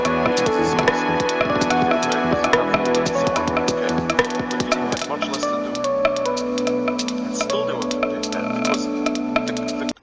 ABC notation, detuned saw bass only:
X:1
M:4/4
L:1/16
Q:"Swing 16ths" 1/4=145
K:Bdor
V:1 name="Detuned saw bass" clef=bass
E,,2 z E,,, z E,,2 z3 E,, z4 E,,, | E,,2 z E,,, z E,,2 z E,,,4- E,,, z E,,, z | E,,2 z E,,, z E,,2 z6 z E,,, z | B,,,16- |
B,,,16- | B,,,16 |]